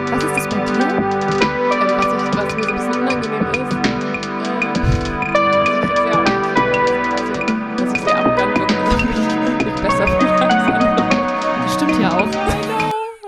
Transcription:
Already playing: fm bass G1, analog synth pad D3 G3 B3 G4 B4
0.07 closed hi-hat
0.21 closed hi-hat
0.37 kick, claves
0.51 closed hi-hat, mid tom
0.68 closed hi-hat
0.74 closed hi-hat
0.80 synth keys G4, closed hi-hat
0.90 closed hi-hat
0.98 fm bass G1, kick
1.11 closed hi-hat
1.21 closed hi-hat
1.28 fm bass D1, closed hi-hat
1.31 closed hi-hat
1.35 closed hi-hat
1.38 synth keys B4, snare, closed hi-hat
1.42 fm bass D2, kick, closed hi-hat, claves
1.71 synth keys D5, closed hi-hat
1.89 closed hi-hat
2.02 kick, closed hi-hat, claves
2.19 closed hi-hat
2.26 closed hi-hat
2.33 fm bass E1, closed hi-hat
2.41 closed hi-hat
2.49 kick, closed hi-hat, claves
2.58 claves
2.63 closed hi-hat
2.68 claves
2.93 closed hi-hat
3.10 kick, closed hi-hat, claves
3.12 kick
3.17 kick
3.19 kick
3.21 kick, closed hi-hat
3.27 analog synth pad E4
3.40 fm bass E1
3.54 kick, closed hi-hat, claves
3.71 fm bass D1, closed hi-hat
3.84 fm bass B1, snare, closed hi-hat
4.01 closed hi-hat
4.14 kick, claves
4.23 closed hi-hat
4.45 closed hi-hat
4.62 closed hi-hat, claves
4.75 fm bass E1, closed hi-hat
4.92 closed hi-hat
4.95 closed hi-hat
5.01 closed hi-hat
5.05 closed hi-hat
5.22 kick, claves
5.26 claves
5.29 claves
5.32 synth keys D5, closed hi-hat, mid tom, claves
5.41 mid tom
5.46 mid tom
5.53 closed hi-hat, mid tom
5.56 mid tom
5.62 mid tom
5.66 closed hi-hat, claves
5.83 fm bass E1, kick
5.96 closed hi-hat
6.13 fm bass D1, closed hi-hat
6.25 fm bass B1, synth keys G4, kick, snare, closed hi-hat, claves
6.44 closed hi-hat
6.55 fm bass B1, synth keys B4, closed hi-hat
6.74 kick, closed hi-hat, claves
6.87 closed hi-hat
7.04 closed hi-hat
7.11 closed hi-hat
7.17 closed hi-hat
7.26 closed hi-hat
7.34 kick, closed hi-hat
7.41 claves
7.48 analog synth pad C#3, synth arpeggio sound A3, synth texture D#4 D#5, kick, closed hi-hat, claves
7.56 analog synth pad F#3
7.78 synth arpeggio sound B3, analog synth pad D#4, closed hi-hat
7.95 kick, closed hi-hat, claves
7.98 closed hi-hat
8.02 closed hi-hat
8.05 synth keys D#5, closed hi-hat
8.08 closed hi-hat
8.17 closed hi-hat
8.21 closed hi-hat
8.25 fm bass B1, synth arpeggio sound B2
8.37 synth keys B4, closed hi-hat
8.56 fm bass A1, synth arpeggio sound D#4, kick, closed hi-hat, claves
8.69 fm bass F#1, snare, closed hi-hat
8.86 synth arpeggio sound A3, closed hi-hat
8.99 kick, closed hi-hat, claves
9.16 synth arpeggio sound A3, closed hi-hat
9.30 closed hi-hat
9.47 synth arpeggio sound B3, closed hi-hat
9.60 fm bass B1, kick, closed hi-hat, claves
9.77 closed hi-hat
9.89 synth arpeggio sound B2, synth keys C#5, closed hi-hat
10.07 kick, claves
10.19 synth arpeggio sound D#4, synth keys D#5, closed hi-hat
10.37 closed hi-hat
10.49 synth arpeggio sound A3, synth keys F#5, closed hi-hat
10.68 fm bass B1, kick, claves
10.80 synth arpeggio sound A3, synth keys D#5, closed hi-hat
10.98 fm bass A1, closed hi-hat
11.10 fm bass F#1, synth arpeggio sound B3, synth keys C#5, kick, snare, closed hi-hat, claves
11.28 closed hi-hat
11.42 closed hi-hat
11.59 synth arpeggio sound B2
11.72 kick, closed hi-hat
11.89 synth arpeggio sound D#4, closed hi-hat, claves
12.02 fm bass D#1
12.11 closed hi-hat
12.19 synth arpeggio sound A3, kick, claves
12.33 analog synth pad D#3, closed hi-hat
12.49 synth arpeggio sound D3, analog synth pad G3
12.63 analog synth pad A#3, closed hi-hat
12.80 synth arpeggio sound D#3, kick, closed hi-hat, claves

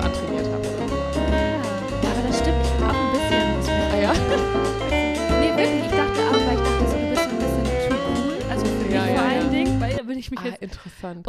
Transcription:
Already playing: upright bass D#2
0.01 trombone F#3, tenor saxophone C#4, kick, ride
0.13 hi-hat pedal
0.27 trombone C3, upright piano F#3 A#3 C4 D#4, tenor saxophone G#3, ride
0.38 upright bass G#1, ride
0.63 cross-stick, hi-hat pedal, ride
0.78 upright piano C#2 F3 G#3 C4 D#4, trombone C#3, tenor saxophone A#3, ride
0.88 upright bass C#2, trombone F3, tenor saxophone C#4, ride
1.13 upright piano E3 G3 B3 C4 D4, trombone G#3, tenor saxophone D#4, hi-hat pedal, ride
1.28 upright piano F3 G#3 C4 C#4 D#4, trombone G#3, tenor saxophone D#4, kick, ride
1.38 upright bass G#1, ride
1.54 trombone F3, tenor saxophone C#4
1.63 cross-stick, hi-hat pedal, ride
1.78 trombone D#3, tenor saxophone C4, ride
1.88 upright bass G1, trombone F3, tenor saxophone C#4, ride
2.02 trombone C#3, snare, ride
2.06 tenor saxophone A#3
2.13 hi-hat pedal
2.28 upright bass A#1, trombone E3, upright piano G3 A#3 C4 D4 E4, ride
2.33 tenor saxophone A#3
2.38 upright bass C2, ride
2.64 cross-stick, hi-hat pedal, ride
2.78 trombone C3, upright piano F3 G#3 C4 D#4 F4, tenor saxophone A3, ride
2.89 upright bass F2, trombone D#3, tenor saxophone C4, ride
3.14 trombone G#3, tenor saxophone D#4, hi-hat pedal, ride
3.22 upright bass G#2
3.29 upright bass D#2, upright piano F3 G#3 C4 D#4 F4, trombone G#3, tenor saxophone D#4, ride
3.39 upright bass C2, ride
3.54 trombone F3, tenor saxophone C#4
3.64 trombone G#3, tenor saxophone D#4, cross-stick, hi-hat pedal, ride
3.72 upright bass D#2
3.79 upright bass C#2, snare, ride
3.88 upright bass E2, trombone F#3, tenor saxophone D4, ride
4.04 trombone G3, tenor saxophone E4, ride
4.14 trombone B3, tenor saxophone G4, hi-hat pedal, ride
4.28 upright piano G3 C4 C#4 F4 A4, snare, ride
4.38 upright bass A1, ride
4.54 upright piano G3 C4 C#4 F4 A4
4.64 cross-stick, hi-hat pedal, ride
4.79 trombone D#3, tenor saxophone C4, ride
4.89 upright bass D2, trombone F#3, tenor saxophone D4, ride
5.15 trombone A3, tenor saxophone E4, hi-hat pedal, ride
5.29 upright piano F#3 B3 D4 E4 A4, trombone A3, tenor saxophone E4, kick, ride
5.39 upright bass A2
5.54 trombone F#3, upright piano F#3 B3 D4 E4 A4, tenor saxophone D4
5.65 cross-stick, hi-hat pedal, ride
5.78 trombone G#3, tenor saxophone E4, ride
5.89 upright bass G2, trombone A#3, tenor saxophone G4, ride
6.15 trombone D4, tenor saxophone A4, hi-hat pedal, ride
6.29 upright piano G3 A#3 D4 E4 A4, trombone C4, tenor saxophone A4, ride
6.40 upright bass C2, ride
6.54 trombone A#3, tenor saxophone G4
6.65 cross-stick, hi-hat pedal, ride
6.79 trombone D3, upright piano G3 A3 C4 E4 F4, tenor saxophone A#3, kick, ride
6.90 upright bass F2, trombone F3, tenor saxophone D4, ride
7.15 upright bass F#2, trombone G3, tenor saxophone E4, hi-hat pedal, ride
7.29 upright piano G3 A3 C4 E4 F4, ride
7.40 upright bass C2, trombone E3, tenor saxophone C4, ride
7.65 trombone E3, tenor saxophone B3, cross-stick, hi-hat pedal, ride
7.80 muted upright bass stroke, ride
7.90 upright bass D#2, trombone F3, tenor saxophone C#4, ride
8.05 upright piano F#3 A#3 C#4 D#4 F4
8.15 hi-hat pedal, ride
8.29 muted upright bass stroke, ride
8.35 trombone C#3, tenor saxophone B3
8.40 upright bass G#1, trombone D#3, tenor saxophone C4, ride
8.56 upright piano G#3 A#3 C4 D#4 F#4
8.65 cross-stick, hi-hat pedal, ride
8.80 ride
8.90 upright bass G#2, upright piano G#3 A#3 C4 D#4 F4, ride
9.06 trombone B3
9.15 upright bass F2, trombone C4, hi-hat pedal, ride
9.30 trombone B3, ride
9.40 upright bass C2, trombone C4, ride
9.56 muted upright bass stroke
9.65 upright bass G#1, hi-hat pedal, ride
9.80 ride
9.91 upright bass D#2, upright piano F#3 A#3 C#4 D#4 F4, ride

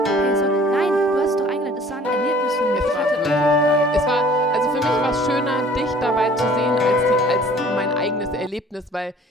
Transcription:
Already playing: hammered dulcimer A3 B3 D4 E4 G4, xiao A4
0.05 hammered dulcimer G3, guzheng G3
0.09 xiao G4
2.05 hammered dulcimer B3, erhu B4, xiao B4
2.84 erhu D5
2.88 xiao D5
3.25 guzheng D3, hammered dulcimer D4, erhu D5, xiao D5
4.07 hammered dulcimer B3, erhu B4, xiao B4
4.66 hammered dulcimer D4
4.82 guzheng B2, hammered dulcimer B3, erhu B4
4.87 xiao B4
4.93 xiao A4
4.99 hammered dulcimer B3, erhu B4, xiao B4
5.81 hammered dulcimer B3
5.95 xiao B4
6.01 hammered dulcimer A3, erhu A4, xiao A4
6.39 guzheng B2, hammered dulcimer B3, xiao B4, erhu B4
6.80 guzheng G3
7.19 guzheng B3
7.56 hammered dulcimer B3, guzheng D4

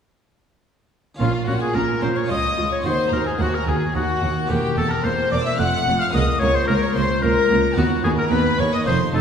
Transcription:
1.15 harpsichord C#4 F4
1.19 double bass section A#1, cello section A#2, harpsichord A#2, viola section C#4, violin section F4 F5, oboe F4
1.47 double bass section A#1, cello section A#2, harpsichord A#2, viola section C#4, violin section F#4 F#5, oboe F#4
1.61 violin section G#4 G#5, oboe G#4
1.74 double bass section A#1, cello section A#2, harpsichord A#2, viola section C#4, violin section A#4 A#5, oboe A#4
2.02 double bass section A#1, cello section A#2, harpsichord A#2, viola section C#4, violin section C5 C6, oboe C5
2.16 oboe C#5, violin section C#5 C#6
2.25 harpsichord C#4 F4
2.29 harpsichord C#2, cello section C#2, double bass section C#2, viola section F4, oboe D#5, violin section D#5 D#6
2.57 double bass section C#2, harpsichord C#2, cello section C#2, viola section F4
2.71 violin section C#5 C#6, oboe C#5
2.80 harpsichord C4 D#4 F#4, violin section C6
2.85 cello section D#2, harpsichord D#2, double bass section D#2, viola section F#4, violin section C5, oboe C5
3.10 cello section D#2, double bass section D#2, harpsichord D#2, viola section F#4, oboe A#4, violin section A#5
3.15 violin section A#4
3.25 violin section G#4 G#5, oboe G#4
3.39 cello section D#2, double bass section D#2, harpsichord D#2, viola section F#4, violin section F#4 F#5, oboe F#4
3.54 oboe A#4, violin section A#4 A#5
3.66 harpsichord D#2, cello section D#2, double bass section D#2, viola section F#4, oboe G#4, violin section G#4 G#5
3.94 double bass section D#2, cello section D#2, harpsichord D#2, viola section F#4, oboe F#4, violin section F#4 F#5
4.21 cello section D#2, double bass section D#2, harpsichord D#2, viola section F#4
4.46 double bass section E1, cello section E2, harpsichord E2 C4 G4 A#4, viola section A#3
4.50 oboe G4, violin section G4 G5
4.76 double bass section E1, cello section E2, harpsichord E2, viola section A#3, oboe A4, violin section A4 A5
4.91 oboe A#4, violin section A#4 A#5
5.03 double bass section E1, cello section E2, harpsichord E2, viola section A#3, oboe C5, violin section C5 C6
5.31 double bass section E1, harpsichord E2, cello section E2, viola section A#3, oboe D5, violin section D5 D6
5.43 oboe E5, violin section E5 E6
5.55 viola section A3, harpsichord C4 F4 A4, violin section F#6
5.59 double bass section F1, harpsichord F2, cello section F2, oboe F#5, violin section F#5
5.86 double bass section F1, cello section F2, harpsichord F2, viola section A3
5.99 oboe F5, violin section F5 F6
6.10 viola section A#3, harpsichord C#4 F4 A#4, violin section D#6
6.14 cello section C#2, harpsichord C#2, double bass section C#2, oboe D#5, violin section D#5
6.40 harpsichord C#2, cello section C#2, double bass section C#2, viola section A#3, oboe C#5, violin section C#5 C#6
6.55 oboe C5, violin section C5 C6
6.68 double bass section C#2, cello section C#2, harpsichord C#2, viola section A#3, oboe A#4, violin section A#4 A#5
6.81 oboe C#5, violin section C#5 C#6
6.94 double bass section C#2, cello section C#2, harpsichord C#2, viola section A#3, oboe C5, violin section C5 C6
7.22 cello section C#2, double bass section C#2, harpsichord C#2, viola section A#3, oboe A#4, violin section A#4 A#5
7.50 double bass section C#2, harpsichord C#2, cello section C#2, viola section A#3
7.73 cello section D#2, double bass section D#2, harpsichord B3 F#4 B4, viola section B3, violin section F#4
7.77 harpsichord D#2, oboe F#4, violin section F#5
8.04 cello section D#2, double bass section D#2, harpsichord D#2, viola section B3, oboe G#4, violin section G#4 G#5
8.18 violin section A#4 A#5, oboe A#4
8.31 cello section D#2, harpsichord D#2, double bass section D#2, viola section B3, violin section B4 B5, oboe B4
8.59 cello section D#2, double bass section D#2, harpsichord D#2, viola section B3, violin section C#5 C#6, oboe C#5
8.73 violin section D#5 D#6, oboe D#5
8.83 cello section F2, harpsichord D#4 F4 A4, viola section D#4
8.87 double bass section F1, harpsichord F2, oboe C5, violin section C5 C6
9.13 double bass section F1, cello section F2, harpsichord F2, viola section D#4, oboe A4, violin section A4 A5

